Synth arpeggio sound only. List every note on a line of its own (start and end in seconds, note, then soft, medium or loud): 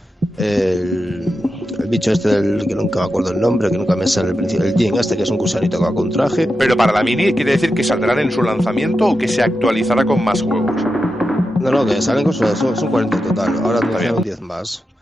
0.22 0.31 F#3 medium
0.39 0.48 F#3 medium
0.57 0.66 C#4 loud
0.74 0.88 F#4 medium
0.92 1.01 C#4 medium
1.09 1.18 F#3 medium
1.27 1.36 F#3 loud
1.44 1.53 C#4 loud
1.62 1.75 F#4 medium
1.79 1.88 C#4 medium
1.96 2.05 F#3 medium
2.14 2.23 F#3 loud
2.31 2.40 C#4 loud
2.49 2.62 F#4 medium
2.66 2.75 C#4 medium
2.84 2.92 F#3 medium
3.01 3.10 F#3 loud
3.19 3.27 C#4 loud
3.36 3.49 F#4 medium
3.53 3.62 C#4 medium
3.71 3.80 F#3 medium
3.88 3.97 F#3 loud
4.06 4.15 C#4 loud
4.23 4.36 F#4 medium
4.41 4.49 C#4 medium
4.58 4.67 F#3 medium
4.76 4.84 F#3 loud
4.93 5.02 C#4 loud
5.10 5.24 F#4 medium
5.28 5.37 C#4 medium
5.45 5.54 F#3 medium
5.63 5.72 F#3 loud
5.80 5.89 F#3 medium
5.98 6.06 F#3 loud
6.15 6.24 C#4 medium
6.33 6.46 F#4 medium
6.50 6.59 C#4 medium
6.67 6.76 F#3 medium
6.85 6.94 F#3 loud
7.02 7.11 C#4 loud
7.20 7.33 F#4 medium
7.37 7.46 C#4 medium
7.54 7.63 F#3 medium
7.72 7.81 F#3 loud
7.89 7.98 C#4 loud
8.07 8.20 F#4 medium
8.24 8.33 C#4 medium
8.42 8.51 F#3 medium
8.59 8.68 F#3 loud
8.77 8.85 C#4 loud
8.94 9.07 F#4 medium
9.11 9.20 C#4 medium
9.29 9.38 F#3 medium
9.46 9.55 F#3 loud
9.64 9.73 C#4 loud
9.81 9.94 F#4 medium
9.99 10.08 C#4 medium
10.16 10.25 F#3 medium
10.34 10.42 F#3 loud
10.51 10.60 C#4 loud
10.68 10.82 F#4 medium
10.86 10.95 C#4 medium
11.03 11.12 F#3 medium
11.21 11.30 F#3 loud
11.38 11.47 F#3 medium
11.56 11.64 F#3 medium
11.73 11.82 C#4 loud
11.91 12.04 F#4 medium
12.08 12.17 C#4 medium
12.26 12.34 F#3 medium
12.43 12.52 F#3 loud
12.60 12.69 C#4 loud
12.78 12.91 F#4 medium
12.95 13.04 C#4 medium
13.13 13.22 F#3 medium
13.30 13.39 F#3 loud
13.48 13.56 C#4 loud
13.65 13.78 F#4 medium
13.82 13.91 C#4 medium
14.00 14.09 F#3 medium
14.17 14.23 F#3 loud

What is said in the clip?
el, bicho este del que nunca me acuerdo el nombre, que nunca me sale el principio, el Jin este que es un gusanito que va con un traje. Pero para la mini quiere decir que saldrán en su lanzamiento o que se actualizará con más juegos. No, no, que salen con su, son, 40 en total. Ahora anunciaron 10 más.